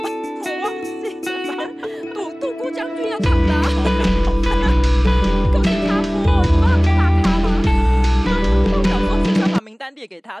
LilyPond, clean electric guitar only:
\new Staff \with { instrumentName = "Clean electric guitar" } { \time 4/4 \key e \minor \tempo 4 = 75 a'8 fis'4 fis'8 r2 | b'8. b'8. b'8. b'8. e''8. b'16~ | b'8 g'4 a'8. b'8. b'4 | }